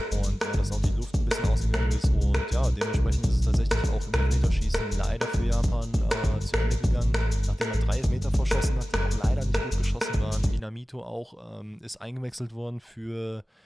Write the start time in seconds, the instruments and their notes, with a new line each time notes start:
0.11 sub bass F#1, shaker
0.23 shaker
0.41 finger snap, cross-stick, shaker
0.53 sub bass G1, kick, shaker
0.72 shaker
0.83 kick, shaker
1.02 shaker
1.14 kick, shaker
1.31 finger snap, cross-stick, shaker
1.44 sub bass A1, kick, shaker
1.61 shaker
1.74 sub bass B1, finger snap, cross-stick, shaker
1.91 shaker
2.04 sub bass C2, kick, shaker
2.21 shaker
2.34 finger snap, cross-stick, shaker
2.51 sub bass B1, shaker
2.63 shaker
2.81 finger snap, cross-stick, shaker
2.93 sub bass C2, kick, shaker
3.12 shaker
3.24 sub bass B1, kick, shaker
3.42 shaker
3.54 kick, shaker
3.71 sub bass A1, finger snap, cross-stick, shaker
3.84 kick, shaker
4.01 shaker
4.14 sub bass C2, finger snap, cross-stick, shaker
4.31 shaker
4.44 sub bass D1, kick, shaker
4.61 shaker
4.74 finger snap, cross-stick, shaker
4.91 sub bass E1, shaker
5.03 shaker
5.21 finger snap, cross-stick, shaker
5.33 sub bass F#1, kick, shaker
5.52 shaker
5.63 kick, shaker
5.82 shaker
5.94 kick, shaker
6.11 finger snap, cross-stick, shaker
6.24 sub bass G1, kick, shaker
6.41 shaker
6.54 sub bass A1, finger snap, cross-stick, shaker
6.71 shaker
6.84 sub bass A1, kick, shaker
7.01 shaker
7.14 finger snap, cross-stick, shaker
7.31 sub bass G1, shaker
7.43 shaker
7.61 finger snap, cross-stick, shaker
7.73 sub bass A1, shaker
7.92 shaker
8.03 sub bass G1, kick, shaker
8.22 shaker
8.34 kick, shaker
8.51 sub bass F#1, finger snap, cross-stick, shaker
8.64 kick, shaker
8.81 shaker
8.94 sub bass F#1, finger snap, cross-stick, shaker
9.11 shaker
9.24 sub bass G1, kick, shaker
9.41 shaker
9.54 finger snap, cross-stick, shaker
9.71 sub bass F#1, shaker
9.83 shaker
10.01 finger snap, cross-stick, shaker
10.13 sub bass G1, kick, shaker
10.32 shaker
10.43 kick, shaker